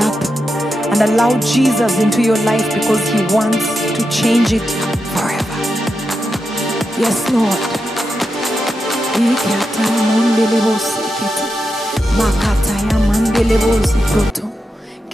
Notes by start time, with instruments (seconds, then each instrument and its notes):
Already playing: analog synth pad D3 A#3 G4 C5, riser
0.01 supersaw synth D4 G4 A#4, open hi-hat
0.13 closed hi-hat
0.25 closed hi-hat
0.36 closed hi-hat
0.48 supersaw synth D4 G4 A#4, open hi-hat
0.60 closed hi-hat
0.71 analog synth pad A3 F4 D5, supersaw synth D4 F4 A4, closed hi-hat
0.83 closed hi-hat
0.95 open hi-hat
1.07 closed hi-hat
1.18 supersaw synth D4 F4 A4, closed hi-hat
1.30 closed hi-hat
1.42 open hi-hat
1.54 closed hi-hat
1.65 supersaw synth D4 F4 D5, closed hi-hat
1.77 closed hi-hat
1.89 supersaw synth D4 F4 A4, open hi-hat
2.00 closed hi-hat
2.12 closed hi-hat
2.24 closed hi-hat
2.35 supersaw synth D4 F4 A4, open hi-hat
2.47 closed hi-hat
2.59 supersaw synth D4 F4 A4, closed hi-hat
2.71 closed hi-hat
2.82 open hi-hat
2.94 closed hi-hat
3.06 supersaw synth D4 F4 A4, closed hi-hat
3.17 closed hi-hat
3.29 open hi-hat
3.41 closed hi-hat
3.53 supersaw synth D4 F4 D5, closed hi-hat
3.64 closed hi-hat
3.76 supersaw synth D4 F4 A4, open hi-hat
3.88 closed hi-hat
4.00 closed hi-hat
4.11 closed hi-hat
4.23 supersaw synth D4 F4 A4, open hi-hat
4.35 closed hi-hat
4.46 analog synth pad D3 A#3 G4, supersaw synth D4 G4 A#4, kick, clap, closed hi-hat, shaker
4.58 closed hi-hat
4.70 open hi-hat, shaker
4.82 clap, closed hi-hat, shaker
4.93 supersaw synth D4 G4 A#4, kick, closed hi-hat, shaker
5.05 closed hi-hat, shaker
5.17 clap, open hi-hat, shaker
5.29 closed hi-hat, shaker
5.40 supersaw synth D4 G4 A#4, kick, clap, closed hi-hat, shaker
5.52 closed hi-hat
5.64 open hi-hat, shaker
5.75 closed hi-hat, shaker
5.87 supersaw synth D4 G4 A#4, kick, closed hi-hat, shaker
5.99 closed hi-hat, shaker
6.11 clap, open hi-hat, shaker
6.22 closed hi-hat, shaker
6.34 supersaw synth D4 G4 A#4, analog synth pad F4, kick, clap, closed hi-hat, shaker
6.46 closed hi-hat, shaker
6.57 open hi-hat, shaker
6.69 closed hi-hat, shaker
6.81 supersaw synth D4 G4 A#4, kick, closed hi-hat, shaker
6.93 closed hi-hat, shaker
7.04 clap, open hi-hat, shaker
7.16 closed hi-hat, shaker
7.28 supersaw synth D4 G4 A#4, kick, clap, closed hi-hat, shaker
7.40 closed hi-hat
7.51 open hi-hat, shaker
7.63 clap, closed hi-hat, shaker
7.74 supersaw synth D4 G4 A#4, kick, closed hi-hat, shaker
7.86 closed hi-hat, shaker
7.98 clap, open hi-hat, shaker
8.10 closed hi-hat, shaker
8.21 analog synth pad C3 A3 C5, supersaw synth D4 G4 A4, kick, clap, closed hi-hat, shaker
8.33 closed hi-hat
8.45 clap, open hi-hat, shaker
8.57 closed hi-hat, shaker
8.68 supersaw synth D4 G4 A4, kick, clap, closed hi-hat, shaker
8.80 closed hi-hat, shaker
8.92 clap, open hi-hat, shaker
9.04 closed hi-hat, shaker
9.15 supersaw synth D4 G4 A4, kick, clap, closed hi-hat, shaker
9.27 closed hi-hat
9.39 clap, open hi-hat, shaker
9.50 closed hi-hat, shaker
9.62 supersaw synth D4 G4 A4, kick, clap, closed hi-hat, shaker
9.74 closed hi-hat, shaker
9.86 clap, open hi-hat, shaker
9.97 closed hi-hat, shaker
10.09 supersaw synth D4 G4 A4
10.32 supersaw synth D4 G4 A4
10.56 supersaw synth D4 G4 A4
10.79 supersaw synth D4 G4 A4
11.03 supersaw synth D4 G4 A4
11.26 supersaw synth D4 G4 A4
11.50 supersaw synth D4 G4 A4
11.73 supersaw synth D4 G4 A4
11.96 detuned saw bass G1, analog synth pad D3 G3 A#3 G4, supersaw synth D4 G4 A#4, digital synth lead A#4, kick, closed hi-hat, crash, impact, shaker
12.20 open hi-hat, shaker
12.32 closed hi-hat, shaker
12.43 detuned saw bass G1, supersaw synth D4 G4 A#4, digital synth lead A#4, kick, clap, closed hi-hat, shaker
12.55 closed hi-hat, shaker
12.67 open hi-hat, shaker
12.79 closed hi-hat, shaker
12.90 detuned saw bass G1, supersaw synth D4 G4 D5, digital synth lead D5, kick, closed hi-hat, shaker
13.14 open hi-hat, shaker
13.25 closed hi-hat, shaker
13.37 detuned saw bass G1, supersaw synth D4 G4 A4, digital synth lead A4, kick, clap, closed hi-hat, shaker
13.49 detuned saw bass G1, supersaw synth D4 G4 A4, digital synth lead A4, closed hi-hat, shaker
13.61 detuned saw bass G1, supersaw synth D4 G4 A4, digital synth lead A4, open hi-hat, shaker
13.72 closed hi-hat, shaker
13.84 detuned saw bass G1, supersaw synth D4 G4 A#4, digital synth lead A#4, kick, closed hi-hat, shaker
14.07 open hi-hat, shaker
14.19 closed hi-hat, shaker